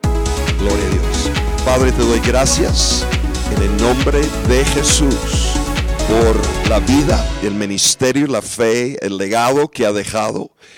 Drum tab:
CC |----------------|----------------|----------------|----------------|
RD |--x---x---x---x-|--x---x---x---x-|--x---x---x---x-|--x---x---x---x-|
HH |xxoxxxoxxxoxxxox|xxoxxxoxxxoxxxox|xxoxxxoxxxoxxxox|xxoxxxoxxxoxxxox|
SH |x-xxxxxxx-xxx-xx|x-xxxxxxx-xxx-xx|x-xxxxxxx-xxx-xx|x-xxxxxxx-xxx-xx|
CP |----x-------x---|----x-------x---|----x-------x---|----x-------x---|
CG |-----------o----|--oo---------o--|-----------o----|--oo---------o--|
BD |o---o---o---o---|o---o---o---o---|o---o---o---o---|o---o---o---o---|

CC |x---------------|
RD |----------------|
HH |----------------|
SH |----------------|
CP |----------------|
CG |----------------|
BD |o---------------|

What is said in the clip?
Gloria a Dios. Padre, te doy gracias en el nombre de Jesús por la vida, el ministerio, la fe, el legado que ha dejado